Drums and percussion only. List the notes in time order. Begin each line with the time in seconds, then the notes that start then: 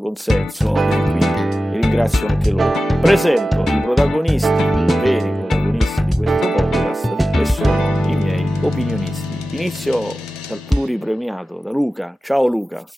0.30 kick, closed hi-hat
0.60 kick, closed hi-hat
0.91 closed hi-hat
1.21 snare, closed hi-hat
1.52 closed hi-hat
1.83 closed hi-hat
2.14 kick, closed hi-hat
2.44 kick, closed hi-hat
2.75 closed hi-hat
3.05 snare, closed hi-hat
3.37 closed hi-hat
3.66 closed hi-hat
3.97 kick, closed hi-hat
4.28 kick, closed hi-hat
4.58 closed hi-hat
4.88 snare, closed hi-hat
5.20 closed hi-hat
5.51 closed hi-hat
5.81 kick, closed hi-hat
6.11 kick, closed hi-hat
6.42 closed hi-hat
6.73 snare
7.04 mid tom
7.19 snare
7.34 floor tom
7.49 kick
7.64 kick, crash
7.95 crash
8.04 ride
8.13 crash
8.21 ride
8.30 crash
8.38 ride
8.47 crash
8.55 ride
8.64 crash
8.72 ride
8.81 crash
8.89 ride
8.98 crash
9.07 ride
9.15 crash
9.24 ride
9.32 crash
9.41 ride
9.50 crash
9.58 ride
9.67 crash
9.75 ride
9.84 crash
9.92 ride
10.01 crash
10.10 ride
10.18 crash
10.27 ride
10.36 crash
10.44 ride
10.72 kick, crash